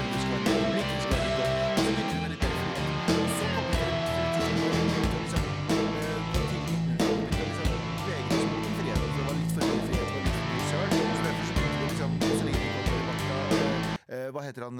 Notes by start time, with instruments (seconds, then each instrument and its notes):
Already playing: distorted electric guitar C3 G3 C4
0.13 fingered electric bass C2, crash
0.45 fingered electric bass C2, distorted electric guitar C3 G3 C4, lead electric guitar E5, snare, crash
0.78 fingered electric bass C2, distorted electric guitar C3 G3 C4, lead electric guitar D5, crash
1.10 fingered electric bass C2, distorted electric guitar C3 G3 C4, lead electric guitar E5, kick, crash
1.44 fingered electric bass C2, distorted electric guitar C3 G3 C4, crash
1.77 fingered electric bass C2, lead electric guitar G5, snare, crash
2.10 fingered electric bass E2, crash
2.41 fingered electric bass F1, distorted electric guitar F2 C3 F3, kick, crash
2.75 fingered electric bass D2, snare, crash
3.08 fingered electric bass F1, lead electric guitar D5, snare, crash
3.39 fingered electric bass F1, distorted electric guitar F2 C3 F3, crash
3.44 lead electric guitar C5
3.72 fingered electric bass E1, distorted electric guitar E2 B2 E3, lead electric guitar E5, kick, crash
4.06 fingered electric bass E1, crash
4.39 fingered electric bass E1, snare
4.56 snare
4.69 fingered electric bass E1, distorted electric guitar E2 B2 E3, snare
4.88 snare
5.03 fingered electric bass A1, distorted electric guitar A2 E3 A3, kick, ride
5.35 fingered electric bass G1, distorted electric guitar G2 D3 G3, kick, ride
5.69 fingered electric bass A1, distorted electric guitar A2 E3 A3, snare, ride
6.02 ride
6.34 fingered electric bass D2, distorted electric guitar D3 A3 D4, kick, ride
6.66 fingered electric bass A1, distorted electric guitar A2 E3, ride
6.99 fingered electric bass A1, distorted electric guitar A2 E3, snare, ride
7.32 fingered electric bass G2, distorted electric guitar G3 D4 G4, kick, ride
7.65 fingered electric bass A1, distorted electric guitar A2 E3 A3, kick, ride
7.97 fingered electric bass G1, distorted electric guitar G2 D3 G3, ride
8.30 fingered electric bass A1, distorted electric guitar A2 E3 A3, snare, ride
8.63 ride
8.95 fingered electric bass D2, distorted electric guitar D3 A3 D4, kick, ride
9.28 fingered electric bass A1, distorted electric guitar A2 E3, ride
9.61 fingered electric bass A1, distorted electric guitar A2 E3, snare, ride
9.93 fingered electric bass G2, distorted electric guitar G3 D4 G4, kick, ride
10.26 fingered electric bass A1, distorted electric guitar A2 E3 A3, kick, ride
10.59 fingered electric bass G1, distorted electric guitar G2 D3 G3, ride
10.91 fingered electric bass A1, distorted electric guitar A2 E3 A3, snare, ride
11.24 ride
11.56 fingered electric bass D2, distorted electric guitar D3 A3 D4, kick, ride
11.89 fingered electric bass A1, distorted electric guitar A2 E3, ride
12.21 fingered electric bass A1, distorted electric guitar A2 E3, snare, ride
12.54 fingered electric bass G2, distorted electric guitar G3 D4 G4, kick, ride
12.86 fingered electric bass A1, distorted electric guitar A2 E3 A3, kick, ride
13.18 fingered electric bass G1, distorted electric guitar G2 D3 G3, ride
13.50 fingered electric bass A1, distorted electric guitar A2 E3 A3, snare, ride
13.83 ride